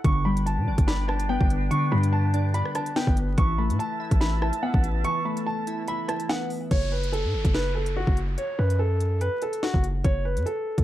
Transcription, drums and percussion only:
0.04 kick, closed hi-hat
0.37 closed hi-hat
0.47 closed hi-hat
0.78 kick, closed hi-hat
0.88 snare
1.09 cross-stick
1.20 closed hi-hat
1.41 kick
1.50 closed hi-hat
1.71 closed hi-hat
2.03 closed hi-hat
2.34 closed hi-hat
2.54 closed hi-hat
2.65 cross-stick
2.75 cross-stick, closed hi-hat
2.86 closed hi-hat
2.96 snare
3.07 kick
3.17 closed hi-hat
3.38 kick, closed hi-hat
3.70 closed hi-hat
3.80 closed hi-hat
4.11 kick, closed hi-hat
4.21 snare
4.42 cross-stick
4.53 closed hi-hat
4.74 kick
4.84 closed hi-hat
5.04 closed hi-hat
5.37 closed hi-hat
5.67 closed hi-hat
5.88 closed hi-hat
6.09 cross-stick, closed hi-hat
6.20 closed hi-hat
6.29 snare
6.50 open hi-hat
6.71 kick, closed hi-hat, crash
7.03 closed hi-hat
7.13 closed hi-hat
7.45 kick, closed hi-hat
7.54 snare
7.86 closed hi-hat
8.07 kick
8.17 closed hi-hat
8.38 closed hi-hat
8.70 closed hi-hat
9.00 closed hi-hat
9.21 closed hi-hat
9.42 closed hi-hat
9.53 closed hi-hat
9.63 snare
9.74 kick
9.84 closed hi-hat
10.04 kick, closed hi-hat
10.37 closed hi-hat
10.47 closed hi-hat
10.78 kick, closed hi-hat

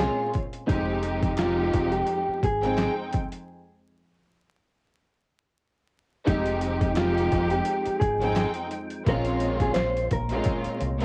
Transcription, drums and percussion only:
0.34 kick, closed hi-hat
0.53 closed hi-hat
0.69 kick, closed hi-hat
1.03 closed hi-hat
1.23 kick, closed hi-hat
1.37 snare, clap, closed hi-hat
1.74 kick, closed hi-hat
1.92 closed hi-hat
2.07 closed hi-hat
2.43 kick, closed hi-hat
2.63 closed hi-hat
2.78 snare, clap, closed hi-hat
3.13 kick, closed hi-hat
3.32 closed hi-hat
6.27 kick, closed hi-hat
6.45 closed hi-hat
6.61 closed hi-hat
6.81 kick, closed hi-hat
6.95 snare, clap, closed hi-hat
7.18 closed hi-hat
7.32 kick, closed hi-hat
7.50 closed hi-hat
7.65 closed hi-hat
7.85 closed hi-hat
8.01 kick, closed hi-hat
8.22 closed hi-hat
8.36 snare, clap, closed hi-hat
8.54 closed hi-hat
8.71 closed hi-hat
8.90 closed hi-hat
9.07 kick, closed hi-hat
9.25 closed hi-hat
9.40 closed hi-hat
9.60 kick, closed hi-hat
9.74 snare, clap, closed hi-hat
9.97 closed hi-hat
10.11 kick, closed hi-hat
10.29 closed hi-hat
10.44 kick, closed hi-hat
10.64 closed hi-hat
10.81 closed hi-hat
11.00 closed hi-hat

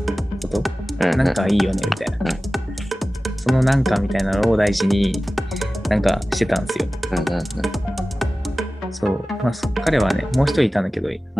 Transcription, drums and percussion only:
0.08 cross-stick, closed hi-hat, high conga, low conga
0.18 kick, closed hi-hat
0.31 low conga
0.42 closed hi-hat
0.55 closed hi-hat
0.65 kick, cross-stick, closed hi-hat
0.89 closed hi-hat, high conga
1.02 cross-stick, closed hi-hat
1.13 kick, closed hi-hat
1.26 closed hi-hat
1.36 closed hi-hat
1.49 kick, closed hi-hat
1.60 kick, cross-stick, closed hi-hat
1.73 closed hi-hat, high conga
1.78 closed hi-hat
1.83 cross-stick, closed hi-hat
1.97 closed hi-hat
2.07 kick, closed hi-hat
2.21 low conga
2.31 closed hi-hat
2.44 closed hi-hat
2.54 kick, cross-stick, closed hi-hat
2.68 high conga
2.78 closed hi-hat
2.91 cross-stick, closed hi-hat
3.01 kick, closed hi-hat
3.15 closed hi-hat
3.25 cross-stick, closed hi-hat
3.38 closed hi-hat
3.49 kick, cross-stick, closed hi-hat, high conga
3.62 closed hi-hat
3.67 closed hi-hat
3.72 closed hi-hat
3.86 cross-stick, closed hi-hat, low conga
3.96 kick, closed hi-hat
4.09 low conga
4.20 closed hi-hat
4.33 closed hi-hat, high conga
4.43 kick, cross-stick, closed hi-hat
4.67 closed hi-hat
4.80 cross-stick, closed hi-hat
4.90 kick, closed hi-hat
5.04 closed hi-hat
5.14 closed hi-hat, high conga
5.27 kick, closed hi-hat
5.38 kick, cross-stick, closed hi-hat
5.51 closed hi-hat
5.56 closed hi-hat
5.61 cross-stick, closed hi-hat
5.75 closed hi-hat
5.85 kick, closed hi-hat
5.98 high conga, low conga
6.09 closed hi-hat
6.22 closed hi-hat
6.32 kick, cross-stick, closed hi-hat
6.56 closed hi-hat
6.69 cross-stick, closed hi-hat
6.80 kick, closed hi-hat, high conga
6.93 closed hi-hat
7.03 cross-stick, closed hi-hat
7.17 closed hi-hat
7.27 kick, cross-stick, closed hi-hat
7.40 closed hi-hat
7.45 closed hi-hat
7.50 closed hi-hat
7.64 cross-stick, closed hi-hat, high conga, low conga
7.74 kick, closed hi-hat
7.87 low conga
7.98 closed hi-hat
8.11 closed hi-hat
8.21 kick, cross-stick, closed hi-hat
8.45 closed hi-hat, high conga
8.58 cross-stick, closed hi-hat
9.63 kick, closed hi-hat
9.77 cross-stick, low conga
9.87 closed hi-hat, high conga
10.00 closed hi-hat
10.10 kick, cross-stick, closed hi-hat, high conga
10.34 closed hi-hat
10.47 cross-stick, closed hi-hat, high conga

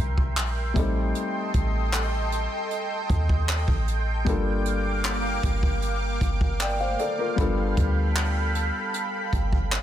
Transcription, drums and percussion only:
0.18 kick
0.37 clap, closed hi-hat
0.76 kick, closed hi-hat
1.15 closed hi-hat
1.54 kick, closed hi-hat
1.93 clap, closed hi-hat
2.32 closed hi-hat
2.71 closed hi-hat
3.10 kick, closed hi-hat
3.29 kick
3.49 clap, closed hi-hat
3.68 kick
3.88 closed hi-hat
4.27 kick, closed hi-hat
4.65 closed hi-hat
5.04 clap, closed hi-hat
5.43 kick, closed hi-hat
5.63 kick
5.82 closed hi-hat
6.21 kick, closed hi-hat
6.41 kick
6.60 clap, closed hi-hat
6.99 closed hi-hat
7.38 kick, closed hi-hat
7.77 kick, closed hi-hat
8.16 clap, closed hi-hat
8.55 closed hi-hat
8.94 closed hi-hat
9.33 kick, closed hi-hat
9.53 kick
9.72 clap, closed hi-hat

